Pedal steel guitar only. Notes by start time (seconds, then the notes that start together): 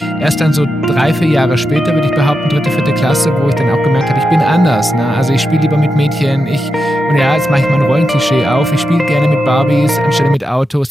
Already playing: F5
0.84 F5
1.76 D#5
2.13 D#5
2.22 D5
2.66 C5
3.57 A#4
4.03 G#4
6.74 A#4
7.19 C5
7.63 C5
8.09 D5
9.00 C5
9.89 A#4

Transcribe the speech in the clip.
Erst dann so drei, vier Jahre später, würde ich behaupten, dritte, vierte Klasse, wo ich dann auch gemerkt habe, ich bin anders. Ne? Also ich spiele lieber mit Mädchen, ich, und ja, jetzt mache ich mal ein Rollenklischee auf, ich spiele gerne mit Barbies anstelle mit Autos.